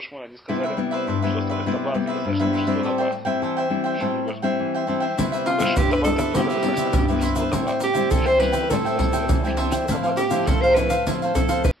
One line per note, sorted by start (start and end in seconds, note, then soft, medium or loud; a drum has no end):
0.48 1.04 C3 medium
0.48 0.66 G3 medium
0.48 0.66 B3 medium
0.48 0.62 E4 soft
0.48 0.66 E4 medium
0.48 0.62 B4 soft
0.48 0.62 C5 soft
0.48 0.62 E5 soft
0.63 0.77 B4 medium
0.63 0.77 C5 soft
0.63 0.77 E5 medium
0.77 1.16 G3 medium
0.77 1.17 B3 medium
0.77 1.17 E4 medium
0.77 muted cavaquinho stroke soft
0.91 1.06 B4 medium
0.91 1.06 C5 medium
0.91 1.05 E5 medium
1.07 1.63 G2 medium
1.07 1.20 E4 soft
1.07 1.21 B4 medium
1.07 1.21 C5 soft
1.07 1.21 E5 medium
1.22 1.61 G3 medium
1.22 1.62 B3 medium
1.22 1.62 E4 medium
1.22 1.50 B4 medium
1.22 1.50 C5 soft
1.22 1.48 E5 medium
1.50 1.64 B4 medium
1.50 1.65 C5 soft
1.50 1.64 E5 medium
1.66 2.21 C3 medium
1.66 1.91 G3 medium
1.66 1.91 B3 medium
1.66 1.93 E4 soft
1.66 1.91 E4 medium
1.66 1.94 B4 soft
1.66 1.94 C5 soft
1.66 1.94 E5 medium
1.94 2.22 G3 medium
1.94 2.22 B3 medium
1.94 2.23 E4 medium
1.94 muted cavaquinho stroke soft
2.07 2.37 B4 medium
2.07 2.38 C5 medium
2.07 2.37 E5 medium
2.25 2.80 G2 medium
2.39 2.64 G3 medium
2.39 2.64 B3 medium
2.39 2.64 E4 medium
2.39 2.53 B4 medium
2.39 2.53 C5 soft
2.39 2.53 E5 medium
2.53 2.67 E4 soft
2.53 2.67 B4 medium
2.53 2.67 C5 soft
2.53 2.66 E5 soft
2.67 3.07 G3 medium
2.67 3.07 C4 medium
2.67 3.07 E4 medium
2.67 2.82 B4 medium
2.67 2.82 C5 medium
2.67 2.81 E5 medium
2.83 3.39 A2 medium
2.83 2.97 A4 soft
2.83 2.97 C5 soft
2.83 2.97 E5 soft
2.83 2.97 G5 soft
2.98 3.11 C5 medium
2.98 3.11 E5 medium
2.98 3.11 G5 medium
3.12 muted cavaquinho stroke soft
3.25 3.65 G3 medium
3.25 3.65 C4 medium
3.25 3.66 E4 medium
3.25 3.41 C5 medium
3.25 3.40 E5 medium
3.25 3.39 G5 medium
3.42 3.97 E3 medium
3.42 3.55 A4 soft
3.42 3.56 C5 soft
3.42 3.56 E5 medium
3.42 3.55 G5 medium
3.57 3.85 C5 medium
3.57 3.84 E5 medium
3.57 3.83 G5 medium
3.70 3.95 G3 medium
3.70 3.95 C4 soft
3.70 3.96 E4 medium
3.84 3.99 C5 medium
3.84 3.99 E5 medium
3.84 3.98 G5 medium
4.00 4.56 A2 medium
4.00 4.28 G3 soft
4.00 4.28 C4 soft
4.00 4.29 E4 medium
4.00 4.26 A4 soft
4.00 4.27 C5 medium
4.00 4.27 E5 soft
4.00 4.28 G5 medium
4.27 muted cavaquinho stroke soft
4.42 4.83 G3 medium
4.42 4.83 C4 medium
4.42 4.83 E4 medium
4.42 4.73 C5 medium
4.42 4.72 E5 medium
4.42 4.72 G5 medium
4.59 5.15 E3 medium
4.74 4.87 C5 soft
4.74 4.87 E5 medium
4.74 4.88 G5 medium
4.87 5.05 G3 medium
4.87 5.06 C4 medium
4.87 5.06 E4 medium
4.87 5.01 A4 medium
4.87 5.01 C5 medium
4.87 5.01 E5 medium
4.87 4.99 G5 medium
5.00 5.16 C5 medium
5.00 5.16 E5 medium
5.00 5.15 G5 medium
5.17 5.74 C3 medium
5.17 5.57 G3 medium
5.17 5.57 B3 soft
5.17 5.31 E4 soft
5.17 5.57 E4 medium
5.17 5.32 B4 medium
5.17 5.32 C5 soft
5.17 5.31 E5 medium
5.17 pandeiro medium
5.17 shaker medium
5.17 surdo medium
5.32 5.46 B4 medium
5.32 5.45 C5 medium
5.32 5.46 E5 medium
5.32 pandeiro soft
5.32 shaker soft
5.46 5.79 F4 medium
5.46 muted cavaquinho stroke soft
5.46 pandeiro medium
5.59 6.00 G3 medium
5.59 6.01 B3 medium
5.59 6.01 E4 medium
5.59 5.75 B4 medium
5.59 5.75 C5 medium
5.59 5.74 E5 medium
5.59 pandeiro medium
5.59 shaker medium
5.76 6.33 G2 medium
5.76 5.90 E4 soft
5.76 5.93 G4 medium
5.76 5.91 B4 medium
5.76 5.90 C5 soft
5.76 5.90 E5 medium
5.76 pandeiro medium
5.76 shaker medium
5.76 surdo medium
5.91 6.03 B4 medium
5.91 6.18 B4 medium
5.91 6.19 C5 medium
5.91 6.17 E5 medium
5.91 pandeiro soft
5.91 shaker soft
6.04 6.30 G3 medium
6.04 6.31 B3 medium
6.04 6.31 E4 medium
6.04 6.32 A4 medium
6.04 pandeiro medium
6.04 shaker medium
6.18 6.34 B4 medium
6.18 6.34 C5 medium
6.18 6.33 E5 medium
6.18 pandeiro medium
6.18 shaker medium
6.34 6.91 C3 medium
6.34 6.53 G3 soft
6.34 6.53 B3 medium
6.34 6.48 E4 soft
6.34 6.53 E4 medium
6.34 7.20 G4 medium
6.34 6.49 B4 medium
6.34 6.49 C5 soft
6.34 6.49 E5 medium
6.34 pandeiro medium
6.34 shaker medium
6.34 surdo medium
6.50 6.64 B4 medium
6.50 6.63 C5 medium
6.50 6.63 E5 medium
6.50 pandeiro soft
6.50 shaker soft
6.63 7.03 G3 medium
6.63 7.04 B3 medium
6.63 7.04 E4 medium
6.63 muted cavaquinho stroke soft
6.63 pandeiro medium
6.77 7.07 B4 medium
6.77 7.08 C5 medium
6.77 7.07 E5 medium
6.77 pandeiro medium
6.77 shaker medium
6.93 7.50 G2 medium
6.93 pandeiro medium
6.93 shaker medium
6.93 surdo loud
7.08 7.48 G3 medium
7.08 7.49 B3 medium
7.08 7.49 E4 medium
7.08 7.23 B4 soft
7.08 7.22 C5 soft
7.08 7.22 E5 soft
7.08 pandeiro soft
7.08 shaker soft
7.21 7.36 E4 medium
7.21 7.36 B4 medium
7.21 7.37 C5 medium
7.21 7.35 E5 medium
7.21 pandeiro medium
7.21 shaker medium
7.36 7.51 B4 medium
7.36 7.51 C5 medium
7.36 7.51 E5 medium
7.36 pandeiro medium
7.36 shaker medium
7.52 8.09 A2 medium
7.52 7.80 G3 medium
7.52 7.80 C4 medium
7.52 7.81 E4 medium
7.52 7.66 A4 soft
7.52 7.66 C5 soft
7.52 7.67 E5 soft
7.52 7.65 G5 soft
7.52 pandeiro medium
7.52 shaker medium
7.52 surdo medium
7.67 7.80 C5 medium
7.67 7.80 E5 medium
7.67 7.80 G5 medium
7.67 pandeiro soft
7.67 shaker soft
7.80 8.13 G4 medium
7.80 muted cavaquinho stroke soft
7.80 pandeiro medium
7.80 shaker medium
7.93 8.35 G3 medium
7.93 8.36 C4 medium
7.93 8.36 E4 medium
7.93 8.10 C5 medium
7.93 8.09 E5 medium
7.93 8.08 G5 medium
7.93 pandeiro medium
7.93 shaker medium
8.10 8.68 E3 medium
8.10 8.24 A4 medium
8.10 8.28 A4 medium
8.10 8.25 C5 medium
8.10 8.25 E5 soft
8.10 8.24 G5 medium
8.10 pandeiro medium
8.10 shaker medium
8.10 surdo medium
8.25 8.41 C5 medium
8.25 8.53 C5 medium
8.25 8.52 E5 medium
8.25 8.51 G5 medium
8.25 pandeiro soft
8.25 shaker soft
8.40 8.66 G3 medium
8.40 8.66 C4 medium
8.40 8.66 E4 medium
8.40 8.71 B4 loud
8.40 pandeiro medium
8.52 8.68 C5 soft
8.52 8.68 E5 medium
8.52 8.67 G5 medium
8.52 pandeiro medium
8.52 shaker medium
8.70 9.27 A2 medium
8.70 8.95 G3 medium
8.70 8.96 C4 medium
8.70 8.96 E4 medium
8.70 9.58 A4 medium
8.70 8.84 A4 soft
8.70 8.84 C5 soft
8.70 8.85 E5 soft
8.70 8.84 G5 medium
8.70 pandeiro medium
8.70 shaker medium
8.70 surdo medium
8.85 8.98 C5 medium
8.85 8.98 E5 medium
8.85 8.98 G5 medium
8.85 pandeiro soft
8.85 shaker soft
8.99 9.39 G3 medium
8.99 9.39 C4 medium
8.99 9.40 E4 medium
8.99 muted cavaquinho stroke soft
8.99 pandeiro medium
8.99 surdo medium
9.13 9.43 C5 medium
9.13 9.42 E5 medium
9.13 9.42 G5 medium
9.13 pandeiro medium
9.13 shaker medium
9.29 9.85 E3 medium
9.29 pandeiro medium
9.29 shaker medium
9.29 surdo loud
9.44 9.84 G3 medium
9.44 9.84 C4 medium
9.44 9.85 E4 medium
9.44 9.56 C5 soft
9.44 9.57 E5 soft
9.44 9.57 G5 soft
9.44 pandeiro soft
9.44 shaker soft
9.57 9.71 A4 medium
9.57 9.72 C5 medium
9.57 9.72 E5 medium
9.57 9.70 G5 medium
9.57 pandeiro medium
9.72 9.87 C5 medium
9.72 9.87 E5 medium
9.72 9.86 G5 medium
9.72 pandeiro medium
9.72 shaker medium
9.88 10.44 A2 medium
9.88 10.16 F3 medium
9.88 10.16 C4 medium
9.88 10.02 E4 soft
9.88 10.16 E4 medium
9.88 10.02 A4 medium
9.88 10.03 C5 soft
9.88 10.02 F5 medium
9.88 pandeiro medium
9.88 shaker medium
9.88 surdo medium
10.03 10.17 A4 medium
10.03 10.17 C5 medium
10.03 10.16 F5 medium
10.03 pandeiro soft
10.03 shaker soft
10.17 10.48 G4 medium
10.17 muted cavaquinho stroke soft
10.17 pandeiro medium
10.17 shaker medium
10.30 10.71 F3 medium
10.30 10.71 C4 medium
10.30 10.71 E4 medium
10.30 10.46 A4 medium
10.30 10.45 C5 medium
10.30 10.45 F5 medium
10.30 pandeiro medium
10.30 shaker medium
10.47 11.03 A2 medium
10.47 10.61 E4 soft
10.47 10.63 A4 medium
10.47 10.61 A4 medium
10.47 10.61 C5 medium
10.47 10.62 F5 medium
10.47 pandeiro medium
10.47 shaker medium
10.47 surdo medium
10.61 10.76 C5 medium
10.61 10.90 C5 medium
10.61 10.89 F5 medium
10.61 pandeiro soft
10.61 shaker soft
10.66 10.91 A4 medium
10.74 10.93 F3 medium
10.74 10.94 C4 medium
10.74 10.94 E4 medium
10.74 11.05 B4 medium
10.74 pandeiro medium
10.74 shaker medium
10.90 11.05 A4 medium
10.90 11.04 C5 medium
10.90 11.04 F5 medium
10.90 pandeiro medium
10.90 shaker medium
11.06 11.62 A2 medium
11.06 11.31 F3 medium
11.06 11.31 C4 medium
11.06 11.19 E4 medium
11.06 11.31 E4 medium
11.06 11.20 A4 soft
11.06 11.20 C5 medium
11.06 11.21 F5 medium
11.06 pandeiro medium
11.06 shaker medium
11.06 surdo medium
11.22 11.35 A4 medium
11.22 11.35 C5 medium
11.22 11.35 F5 medium
11.22 pandeiro soft
11.22 shaker soft
11.34 11.62 F3 medium
11.34 11.63 C4 medium
11.34 11.63 E4 medium
11.34 11.62 A4 medium
11.34 muted cavaquinho stroke soft
11.34 pandeiro medium
11.34 shaker medium
11.34 surdo medium
11.49 11.71 A4 medium
11.49 11.71 C5 medium
11.49 11.71 F5 medium
11.49 pandeiro medium
11.49 shaker medium
11.64 11.71 A2 medium
11.64 11.71 B4 medium
11.64 pandeiro medium
11.64 shaker medium
11.64 surdo loud